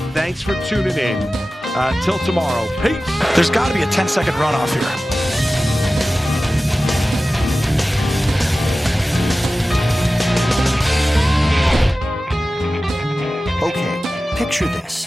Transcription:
Already playing: C3
0.17 snare, closed hi-hat, tambourine
0.46 D#3 A#3 C4 G4 D#5, kick, closed hi-hat
0.75 C3, kick, closed hi-hat
1.04 D#3 A#3 C4 G4, closed hi-hat
1.18 G2
1.33 kick, snare, closed hi-hat, tambourine
1.62 D#3 A#3 C4 G4 C5, closed hi-hat
1.91 F2 C5, kick, closed hi-hat
2.20 F2 D#3 G#3 C4 G#4, closed hi-hat
2.49 snare, closed hi-hat, tambourine
2.77 D#3 G#3 C4 G#4, kick, closed hi-hat
3.07 D#2 G#4, kick, closed hi-hat
3.35 F2 D#3 G#3 C4 G#4, closed hi-hat
3.65 G#4, kick, snare, closed hi-hat, tambourine
3.79 G2
3.92 D#3 G#3 C4 G#4, closed hi-hat
4.22 C2 A#4, kick, closed hi-hat
4.51 C3 D#3 A#3 C4 G4, closed hi-hat
4.81 C5, snare, closed hi-hat, tambourine
5.09 D#3 A#3 C4 G4, kick, closed hi-hat
5.33 D5
5.38 C3 D#5, kick, closed hi-hat
5.66 D#3 A#3 C4 G4, closed hi-hat
5.82 G2
5.96 kick, snare, closed hi-hat, tambourine
6.25 D#3 A#3 C4 G4, closed hi-hat
6.54 D#2, kick, closed hi-hat
6.82 C2 D#3 A#3 C4 G4, closed hi-hat
7.12 snare, closed hi-hat, tambourine
7.39 D#3 A#3 C4 G4, kick, closed hi-hat
7.70 A#1, kick, closed hi-hat
7.97 C2 D#3 A#3 C4 G4, closed hi-hat
8.27 kick, snare, closed hi-hat, tambourine
8.41 D#2
8.55 D#3 A#3 C4 G4, closed hi-hat
8.85 F2, kick, closed hi-hat
9.13 D#3 F3 G#3 C4 G#4, closed hi-hat
9.43 snare, closed hi-hat, tambourine
9.71 D#3 G#3 C4 G#4 D#5, kick, closed hi-hat
10.00 F3, kick, closed hi-hat
10.28 D#3 G#3 C4 G#4, closed hi-hat
10.43 C2
10.57 kick, snare, closed hi-hat, tambourine
10.85 D#3 G#3 C4 G#4 C5, closed hi-hat
11.15 G#2 C5, kick, closed hi-hat
11.43 F2 D#3 G#3 C4 G#4, closed hi-hat
11.73 snare, closed hi-hat, tambourine
12.01 D#3 G#3 C4 G#4, kick, closed hi-hat
12.30 D#2 G#4, kick, closed hi-hat
12.58 F2 D#3 G#3 C4 G#4, closed hi-hat
12.84 G4
12.88 G#4, kick, snare, closed hi-hat, tambourine
13.03 D3
13.16 D#3 G#3 C4 G#4, closed hi-hat
13.46 F2 C5, kick, closed hi-hat
13.74 D#3 F3 G#3 C4 G#4, closed hi-hat
14.03 D5, snare, closed hi-hat, tambourine
14.32 D#3 G#3 C4 G#4, kick, closed hi-hat
14.60 F3 D#5, kick, closed hi-hat

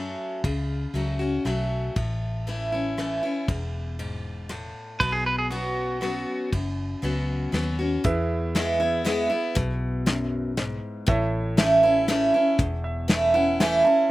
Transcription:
Already playing: F#2 F#3 A3 C#4 F#4
0.44 C#2 C#3, kick, ride
0.94 C#2 F#3 A3 C#4 F#4, ride
1.19 C#4 F#4
1.45 B1 F#3 A3 C#4 F#4, cross-stick, ride
1.96 A1 A2, kick, ride
2.47 E3 A3 C#4 E4, ride
2.72 C#4 E4
2.98 E3 A3 C#4 E4, cross-stick, ride
3.23 C#4 E4
3.48 E1 E2, kick, ride
3.99 G#2, ride
4.49 A2, cross-stick, ride
5.00 B1 B2 B4, kick, ride
5.12 G#4
5.26 B4
5.38 G#4
5.50 F#3 B3 C#4 F#4, ride
6.01 F#3 B3 C#4 F#4, cross-stick, ride
6.52 F#1 F#2, kick, ride
7.02 C#2 F#3 B3 C#4 F#4, ride
7.52 D#2 F#3 B3 C#4 F#4, snare, ride
7.79 C#4 F#4
8.04 E2 E4 G#4 B4 E5, kick, closed hi-hat
8.55 E3 G#3 B3 E4, snare, closed hi-hat
8.80 B3 E4
9.05 E3 G#3 B3 E4, snare, closed hi-hat
9.30 B3 E4
9.55 B1 B2, kick, closed hi-hat
10.06 F#2, snare, closed hi-hat
10.57 G#2, snare, closed hi-hat
11.07 A1 A2 E4 A4 C#5 E5, kick, closed hi-hat
11.57 E3 A3 C#4 E4, snare, closed hi-hat
11.83 C#4 E4
12.08 E3 A3 C#4 E4, snare, closed hi-hat
12.34 C#4 E4
12.58 E1 E2, kick, closed hi-hat
12.84 E5
13.08 E3 A3 C#4 E4, snare, closed hi-hat
13.34 C#4 E4 F#5
13.60 E3 A3 C#4 E4 G#5, snare, closed hi-hat
13.85 C#4 E4 A5

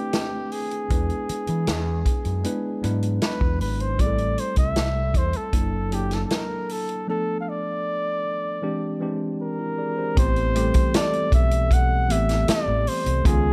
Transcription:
Already playing: A3 C4 D4 E4 G4 B4
0.13 snare, closed hi-hat
0.52 G#4, open hi-hat
0.71 closed hi-hat
0.89 E2 G#3 B3 D4 E4 B4, kick, closed hi-hat
1.09 closed hi-hat
1.29 muted fingered electric bass stroke, closed hi-hat
1.47 E3, closed hi-hat
1.67 E2, snare, closed hi-hat
2.06 kick, closed hi-hat
2.25 F#2, closed hi-hat
2.44 G#3 B3 D4 E4 B4, closed hi-hat
2.83 G#2 F#3 B3 D4 E4 B4, closed hi-hat
2.89 G#3
3.02 closed hi-hat
3.22 B4, snare, closed hi-hat
3.41 E2, kick
3.60 G#1 B4, open hi-hat
3.80 C5, closed hi-hat
3.98 A1 G3 A3 C4 E4 G#4 D5, kick, closed hi-hat
4.06 A4
4.18 closed hi-hat
4.38 C5, closed hi-hat
4.56 C2 E5, kick, closed hi-hat
4.76 C2, snare, closed hi-hat
5.14 E2 C5, kick, closed hi-hat
5.33 A4, closed hi-hat
5.52 F#1 F#3 A#3 D4 E4 A4, kick, closed hi-hat
5.91 F#3 A#3 D4 E4 G4 A5, closed hi-hat
6.11 A4, snare, closed hi-hat
6.25 A4
6.30 A#4, snare, closed hi-hat
6.69 A4, open hi-hat
6.89 closed hi-hat
7.07 F3 A3 B3 D4 A4
7.41 F5
7.49 D5
8.62 E3 G#3 C4 D4 G4
9.00 E3 G#3 C4 D4 G4
9.42 A#4
9.59 E4 A#4
9.78 G#4 D5
9.98 G4 C5
10.16 A1 E3 A3 B3 C4 G4 C5, kick, closed hi-hat
10.36 closed hi-hat
10.54 E3 G3 A3 C4 G4 A4, closed hi-hat
10.74 kick, closed hi-hat
10.94 D5, snare, closed hi-hat
11.13 closed hi-hat
11.32 B1 E5, kick, closed hi-hat
11.51 closed hi-hat
11.71 F#5, kick, closed hi-hat
12.09 A1 E3 A3 B3 C4 G4 E5, closed hi-hat
12.29 snare, closed hi-hat
12.48 D5, muted fingered electric bass stroke, snare, closed hi-hat
12.68 A1
12.87 C5, open hi-hat
13.06 C2, closed hi-hat
13.24 C#2 D#3 G#3 B3 C#4 F4 G#4, kick, closed hi-hat

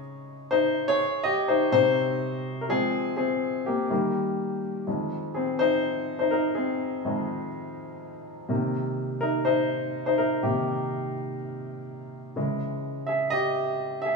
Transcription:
Already playing: C#3 G#3 D#4 G#4 C#5 D#5
0.51 D#4 C5
0.88 G#4 C#5
1.24 G4 D#5
1.48 D#4 C5
1.72 C3 C4 D#4 C5
2.61 A#4
2.69 F3 G#3 C4 G#4
3.17 C4 G#4
3.66 A#3 G4
3.90 D#3 G3 A#3
4.87 F2 D#3 G#3
5.34 C4 G#4
5.59 D#4 C5
6.19 D#4 C5
6.31 D#4 A#4
6.55 C4 G#4
7.05 F2 D#3 G#3
8.49 C3 D#3 A#3
9.21 D#4 A#4
9.45 D#4 C5
10.06 D#4 C5
10.18 D#4 A#4
10.43 C3 D#3 A#3 G4
12.36 C#3 E3 G#3
13.07 G#4 E5
13.30 G4 D#5
14.02 G#4 E5

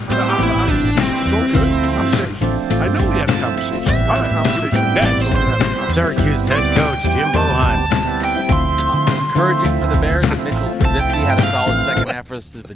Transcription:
0.08 A2 G3 B3 C4 E4, closed hi-hat
0.12 E4 C5
0.26 G4, muted clean electric guitar stroke
0.38 A1 A2 G3 C4 E4, closed hi-hat
0.43 E4
0.55 A1
0.67 D4, muted clean electric guitar stroke, kick, closed hi-hat
0.83 A1, muted clean electric guitar stroke
0.96 A2 G3 C4 E4, snare, closed hi-hat
1.00 C4
1.11 G3 C4 E4 B4, muted clean electric guitar stroke
1.25 E2, muted clean electric guitar stroke, closed hi-hat
1.41 G3 C4 E4
1.53 D2 D3 F3 A3 C4 E4 F4, kick, closed hi-hat
1.70 muted clean electric guitar stroke
1.83 muted clean electric guitar stroke, closed hi-hat
1.99 G2
2.12 muted clean electric guitar stroke, snare, closed hi-hat
2.41 A1 D3 F3 A3 C4 D4 F4, closed hi-hat
2.57 muted fingered electric bass stroke, muted clean electric guitar stroke
2.70 A1 D3 A3 C4 F4, closed hi-hat
2.86 G2
2.99 muted clean electric guitar stroke, kick, closed hi-hat
3.15 muted clean electric guitar stroke
3.27 D3 A3 C4 F4 A5, snare, closed hi-hat
3.43 F3 A3 C4 E4, muted clean electric guitar stroke
3.57 E5, muted clean electric guitar stroke, closed hi-hat
3.73 A3 C4 F4
3.85 A1 A2 G3 B3 C4 E4, kick, closed hi-hat
3.89 E5
4.14 muted clean electric guitar stroke, closed hi-hat
4.31 A2
4.44 muted clean electric guitar stroke, snare, closed hi-hat
4.72 A2 G3 B3 C4 E4, closed hi-hat
4.76 G5
4.89 muted clean electric guitar stroke
5.01 A1 A2 G3 C4 E4, closed hi-hat
5.05 D5
5.17 A1
5.21 C5
5.31 muted clean electric guitar stroke, kick, closed hi-hat
5.36 C5
5.46 A1, muted clean electric guitar stroke
5.59 A2 G3 C4 E4, snare, closed hi-hat
5.74 G3 B3 C4 E4, muted clean electric guitar stroke
5.89 E2, muted clean electric guitar stroke, closed hi-hat
6.04 G3 C4 E4
6.16 G1 A2 G3 B3 C4 E4, kick, closed hi-hat
6.33 muted clean electric guitar stroke
6.47 muted clean electric guitar stroke, closed hi-hat
6.51 D5
6.62 D2
6.76 G5, muted clean electric guitar stroke, snare, closed hi-hat
7.03 E2 A2 G3 B3 C4 E4 G4, closed hi-hat
7.20 muted fingered electric bass stroke, muted clean electric guitar stroke
7.33 E2 A2 G3 C4 E4, closed hi-hat
7.37 A5
7.50 D2
7.62 muted clean electric guitar stroke, kick, closed hi-hat
7.78 muted clean electric guitar stroke
7.90 A2 G3 C4 E4, snare, closed hi-hat
8.06 G3 B3 C4 E4, muted clean electric guitar stroke
8.20 muted clean electric guitar stroke, open hi-hat
8.25 G5
8.36 G3 C4 E4
8.48 D2 D3 F3 A3 C4 E4 F4, kick, closed hi-hat
8.52 C6
8.65 muted clean electric guitar stroke
8.78 muted clean electric guitar stroke, closed hi-hat
8.94 D3
9.07 muted clean electric guitar stroke, snare, closed hi-hat
9.35 D3 F3 A3 C4 E4 F4, closed hi-hat
9.53 muted clean electric guitar stroke
9.64 D2 D3 A3 C4 F4, closed hi-hat
9.81 D2
9.94 muted clean electric guitar stroke, kick, closed hi-hat
10.10 D2, muted clean electric guitar stroke
10.22 D3 A3 C4 F4, snare, closed hi-hat
10.38 F3 A3 C4 E4, muted clean electric guitar stroke
10.51 A1, muted clean electric guitar stroke, closed hi-hat
10.66 A3 C4 F4
10.79 C2 D3 F3 A3 C4 E4 F4, kick, closed hi-hat
10.85 A5
10.96 muted clean electric guitar stroke
11.01 G5
11.09 muted clean electric guitar stroke, closed hi-hat
11.13 A5
11.25 G2
11.30 G5
11.37 muted clean electric guitar stroke, snare, closed hi-hat
11.43 F5
11.66 A1 D3 E3 F3 A3 C4 F4, closed hi-hat
11.83 muted clean electric guitar stroke, muted fingered electric bass stroke
11.96 A1 D3 A3 C4 F4, closed hi-hat

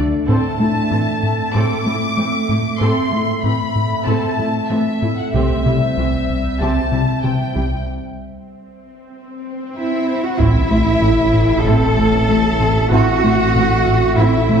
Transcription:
Already playing: D2 A3 D4 A4 D5
0.28 A2 A3 C4 A4 E5 A5
0.60 A2 A3 E4
0.91 A2 E3 C4
1.23 A2
1.54 A2 C4 A4 D6
1.86 A2 A3 E4
2.17 A2 E3 A3 C4
2.49 A2 A3 E4
2.81 A2 C4 A4 C6
3.12 A2 A3 E4
3.43 A2 E3 C4 B5
3.76 A2
4.07 A2 C4 A4 A5
4.38 A2 A3 E4
4.69 A2 E3 A3 C4 E5
5.02 A2 A3 E4
5.17 F#5
5.33 C2 C3 G3 C4 G4 C5 E5
5.65 C3 G3 E4
5.97 C2 C3 E3 C4
6.29 C2
6.60 C2 C3 C4 G4 A5
6.92 C3 G3 E4
7.22 C3 E3 C4 G5
7.55 C2 C3 G3 E4
7.87 swell
9.77 E4 E5
10.24 F#4 F#5
10.39 A1 A2 A3 C4 E4 A4 E5, sub drop
10.71 A1 A3 C4
11.02 A1 A2 E3 A3
11.34 A2
11.65 A1 A2 C4 E4 A4 A5
11.97 A1 A3 C4
12.29 A1 E3 A3
12.60 A1 A2 A3 C4
12.91 A1 A2 C4 E4 F#4 F#5
13.23 A1 A3 C4
13.55 A1 A2 E3 A3
13.86 A2
14.17 A1 A2 C4 E4 E5
14.49 A1 A3 C4

